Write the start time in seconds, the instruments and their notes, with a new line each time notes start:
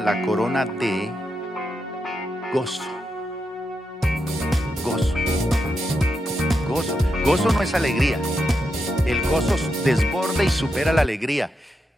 Already playing: analog synth pad F#3 F#4
0.06 tine electric piano F#3 A#3 C#4 G#4 F5, clean electric guitar F4 F#4 G#4 A#4, closed hi-hat
0.43 clean electric guitar F4 F#4 G#4 A#4, closed hi-hat
0.56 closed hi-hat
0.68 muted clean electric guitar stroke
0.80 clean electric guitar F4 F#4 G#4 A#4
0.94 closed hi-hat
1.06 closed hi-hat
1.18 muted clean electric guitar stroke
1.43 muted clean electric guitar stroke, closed hi-hat
1.55 clean electric guitar F4 F#4 G#4 C5, closed hi-hat
1.93 closed hi-hat
2.04 clean electric guitar F4 F#4 G#4 A#4, closed hi-hat
2.42 clean electric guitar F4 F#4 G#4 A#4, closed hi-hat
2.54 closed hi-hat
2.67 muted clean electric guitar stroke
2.79 clean electric guitar F4 F#4 G#4 A#4
2.92 closed hi-hat
4.02 analog synth bass D#2, tine electric piano F#3 A#3 C#4 D#4 A#4, clean electric guitar D#4 F#4 A#4 C#5, analog synth pad A#4 A#5, kick, closed hi-hat, shaker
4.16 shaker
4.27 muted clean electric guitar stroke, open hi-hat, shaker
4.40 analog synth bass D#2, clean electric guitar D#4 F#4 A#4 C#5, closed hi-hat, shaker
4.52 kick, snare, closed hi-hat, shaker
4.65 high conga
4.76 open hi-hat, low conga, shaker
4.90 tine electric piano F#3 A#3 C#4 D#4 A#4, closed hi-hat, shaker
5.02 analog synth bass D#1, muted clean electric guitar stroke, kick, closed hi-hat, shaker
5.14 clean electric guitar D#4 F#4 A#4 D#5
5.26 analog synth bass D#1, tine electric piano F#3 A#3 C#4 D#4 A#4, open hi-hat, high conga, shaker
5.39 analog synth bass A#1, closed hi-hat, shaker
5.51 clean electric guitar D#4 F#4 A#4 C#5, kick, snare, closed hi-hat, shaker
5.64 analog synth bass D#2, low conga, shaker
5.77 open hi-hat, shaker
5.89 analog synth bass D#2, muted clean electric guitar stroke, closed hi-hat, high conga, shaker
6.00 tine electric piano F#3 A#3 C#4 D#4 A#4, clean electric guitar D#4 F#4 A#4 C#5, kick, closed hi-hat, shaker
6.14 shaker
6.26 muted clean electric guitar stroke, open hi-hat, shaker
6.38 analog synth bass D#2, clean electric guitar D#4 F#4 A#4 C#5, closed hi-hat, shaker
6.50 kick, snare, closed hi-hat, shaker
6.64 high conga
6.75 open hi-hat, low conga, shaker
6.88 tine electric piano F#3 A#3 C#4 D#4 A#4, closed hi-hat, shaker
6.99 analog synth bass D#1, muted clean electric guitar stroke, kick, closed hi-hat, shaker
7.13 clean electric guitar D#4 F#4 A#4 C#5
7.25 analog synth bass D#2, open hi-hat, high conga, shaker
7.37 analog synth bass G#2, tine electric piano F#3 A#3 C#4 D#4 C6, closed hi-hat, shaker
7.49 analog synth bass D#2, clean electric guitar D#4 F#4 A#4 C#5, kick, snare, closed hi-hat, shaker
7.63 low conga, shaker
7.74 analog synth bass C#2, open hi-hat, shaker
7.87 muted clean electric guitar stroke, closed hi-hat, high conga, shaker
7.99 analog synth bass D#2, tine electric piano F#3 A#3 C#4 D#4 A#4, clean electric guitar D#4 F#4 A#4 C#5, kick, closed hi-hat, shaker
8.12 shaker
8.23 muted clean electric guitar stroke, open hi-hat, shaker
8.36 analog synth bass D#2, clean electric guitar D#4 F#4 A#4 C#5, closed hi-hat, shaker
8.49 kick, snare, closed hi-hat, shaker
8.62 high conga
8.73 open hi-hat, low conga, shaker
8.87 tine electric piano F#3 A#3 C#4 D#4 A#4, closed hi-hat, shaker
8.98 analog synth bass D#1, muted clean electric guitar stroke, kick, closed hi-hat, shaker
9.11 clean electric guitar D#4 F#4 A#4 C#5
9.23 analog synth bass D#1, tine electric piano F#3 A#3 C#4 D#4 A#4, open hi-hat, high conga, shaker
9.36 analog synth bass A#1, closed hi-hat, shaker
9.48 clean electric guitar D#4 F#4 A#4 C#5, kick, snare, closed hi-hat, shaker
9.61 analog synth bass D#2, low conga, shaker
9.73 open hi-hat, shaker
9.85 analog synth bass D#2, muted clean electric guitar stroke, closed hi-hat, high conga, shaker
9.97 tine electric piano F#3 A#3 C#4 D#4 A#4, clean electric guitar D#4 F#4 A#4 C#5, kick, closed hi-hat, shaker
10.12 shaker
10.22 muted clean electric guitar stroke, open hi-hat, shaker
10.35 analog synth bass D#2, clean electric guitar D#4 F#4 A#4 C#5, closed hi-hat, shaker
10.47 kick, snare, closed hi-hat, shaker
10.60 high conga
10.72 open hi-hat, low conga, shaker
10.85 tine electric piano F#3 A#3 C#4 D#4 A#4, kick, closed hi-hat, shaker
10.97 analog synth bass D#1, muted clean electric guitar stroke, kick, closed hi-hat, shaker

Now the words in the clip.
la corona de gozo. Gozo. Gozo. Gozo no es alegría. El gozo desborda y supera la alegría.